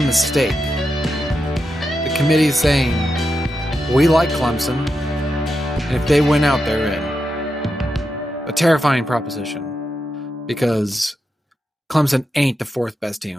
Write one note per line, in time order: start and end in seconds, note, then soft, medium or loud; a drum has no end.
0.00 0.46 D2 medium
0.00 0.22 D3 medium
0.00 0.21 F#3 medium
0.00 0.23 A3 medium
0.00 0.23 D4 medium
0.00 0.23 F#4 medium
0.00 0.24 E5 medium
0.22 0.36 F#3 soft
0.22 0.37 A3 medium
0.22 0.36 D4 medium
0.22 0.35 F#4 medium
0.22 0.51 D5 medium
0.36 0.64 A3 soft
0.36 0.63 D4 soft
0.36 0.62 F#4 soft
0.50 1.26 D2 medium
0.50 1.02 D3 medium
0.50 1.02 A3 medium
0.50 1.03 D4 medium
0.50 1.04 F#4 medium
0.50 0.77 E5 medium
0.50 kick loud
0.50 open hi-hat soft
0.63 0.76 A3 soft
0.63 0.77 D4 soft
0.63 0.76 F#4 soft
0.76 1.03 F#3 medium
0.76 1.03 A3 medium
0.76 1.04 D4 medium
0.76 1.04 F#4 medium
0.76 1.26 D5 medium
1.04 1.30 D3 medium
1.04 1.29 F#3 medium
1.04 1.30 A3 medium
1.04 1.30 D4 medium
1.04 1.31 F#4 medium
1.04 snare medium
1.04 open hi-hat soft
1.30 1.57 D#2 medium
1.30 1.43 F#3 medium
1.30 1.44 A3 medium
1.30 1.44 D4 medium
1.30 1.42 F#4 medium
1.30 kick medium
1.43 1.57 A3 soft
1.43 1.57 D4 soft
1.43 1.56 F#4 medium
1.56 2.36 E2 medium
1.56 2.59 E2 medium
1.56 2.36 B2 medium
1.56 2.07 E3 medium
1.56 2.09 G3 medium
1.56 2.08 B3 medium
1.56 2.09 E4 medium
1.56 2.10 G4 medium
1.56 kick loud
1.56 open hi-hat soft
1.82 2.37 E5 medium
2.09 2.34 E3 medium
2.09 2.37 G3 medium
2.09 2.35 B3 medium
2.09 2.36 E4 medium
2.09 2.37 G4 medium
2.09 open hi-hat soft
2.35 2.76 E3 medium
2.35 2.63 G3 medium
2.35 2.77 B3 medium
2.35 2.77 E4 medium
2.35 2.76 G4 medium
2.35 2.62 F#5 medium
2.62 2.89 C#2 medium
2.62 3.17 E3 medium
2.62 3.18 G3 medium
2.62 3.18 B3 medium
2.62 3.18 G4 medium
2.62 3.03 G5 loud
2.62 kick loud
2.62 open hi-hat soft
2.77 2.90 B3 soft
2.77 2.91 E4 soft
2.77 2.90 G4 soft
2.90 3.42 E2 medium
2.90 3.16 E3 soft
2.90 3.17 B3 medium
2.90 3.18 E4 medium
2.90 3.19 G4 medium
3.03 3.15 F#5 loud
3.16 3.71 E2 medium
3.16 3.71 B2 medium
3.16 3.45 E3 medium
3.16 3.45 G3 medium
3.16 3.45 B3 medium
3.16 3.46 E4 medium
3.16 3.46 G4 medium
3.16 3.68 G5 medium
3.16 open hi-hat soft
3.44 3.71 A1 medium
3.44 3.59 E3 medium
3.44 3.71 G3 medium
3.44 3.60 B3 medium
3.44 3.71 G4 medium
3.44 kick medium
3.49 3.60 E4 medium
3.49 3.58 G4 medium
3.59 3.74 B3 soft
3.59 3.74 E4 soft
3.59 3.73 G4 soft
3.72 4.83 D2 medium
3.72 4.29 D3 medium
3.72 4.29 F#3 medium
3.72 4.30 A3 medium
3.72 4.31 D4 medium
3.72 4.31 F#4 medium
3.72 5.42 D5 medium
3.72 kick loud
3.72 open hi-hat soft
4.29 4.58 D3 medium
4.29 4.56 F#3 medium
4.29 4.57 A3 medium
4.29 4.58 D4 medium
4.29 4.59 F#4 medium
4.29 open hi-hat soft
4.57 5.01 F#3 medium
4.57 5.02 A3 medium
4.57 5.02 D4 medium
4.57 5.00 F#4 medium
4.87 5.73 D2 medium
4.87 5.45 D3 medium
4.87 5.46 A3 medium
4.87 5.47 D4 medium
4.87 5.48 F#4 medium
4.87 kick loud
4.87 open hi-hat soft
5.01 5.16 A3 soft
5.01 5.17 D4 soft
5.01 5.16 F#4 soft
5.17 5.45 F#3 medium
5.17 5.45 A3 medium
5.17 5.46 D4 medium
5.17 5.47 F#4 medium
5.46 5.77 D3 medium
5.46 5.75 F#3 medium
5.46 5.76 A3 medium
5.46 5.77 D4 medium
5.46 5.78 F#4 medium
5.46 open hi-hat soft
5.76 6.06 A1 medium
5.76 5.92 F#3 medium
5.76 5.92 A3 medium
5.76 5.92 D4 medium
5.76 5.90 F#4 medium
5.76 snare soft
5.91 6.09 A3 soft
5.91 6.08 D4 soft
5.91 6.07 F#4 medium
5.91 floor tom medium
6.04 10.69 D2 medium
6.04 10.69 D3 medium
6.04 10.72 F#3 medium
6.04 10.69 D5 medium
6.08 10.75 A3 medium
6.08 10.77 D4 medium
6.08 kick medium
6.08 crash medium
6.14 10.79 F#4 medium
7.65 mid tom soft
7.80 floor tom medium
7.96 kick medium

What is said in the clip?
mistake. The committee is saying, we like Clemson, and if they win out, they're in. A terrifying proposition because Clemson ain't the fourth best team